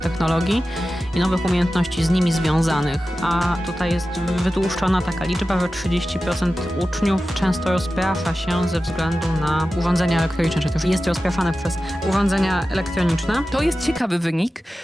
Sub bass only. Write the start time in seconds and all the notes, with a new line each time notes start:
0.28 C#2
0.41 C#2
0.76 B1
0.89 B1
1.25 B1
1.37 B1
1.73 B1
1.86 B1
2.21 A1
2.34 F#1
2.70 A1
2.83 A1
3.18 A1
3.31 A1
3.67 A1
3.79 A1
4.15 B1
4.28 B1
4.63 A1
4.76 A1
5.12 A1
5.24 A1
5.60 A1
5.73 A1
6.09 E2
6.21 B1
6.57 E2
6.70 E2
7.05 E2
7.18 E2
7.54 E2
7.66 E2
8.02 F#2
8.15 F#2
8.51 E2
8.63 E2
8.99 E2
9.12 E2
9.47 E2
9.60 E2
9.96 C#2
10.08 B1
10.44 C#2
10.57 C#2
10.92 C#2
11.05 C#2
11.41 C#2
11.54 C#2
11.89 D#2
12.02 D#2
12.38 C#2
12.50 C#2
12.86 C#2
12.99 C#2
13.34 B1
13.47 B1
13.83 B1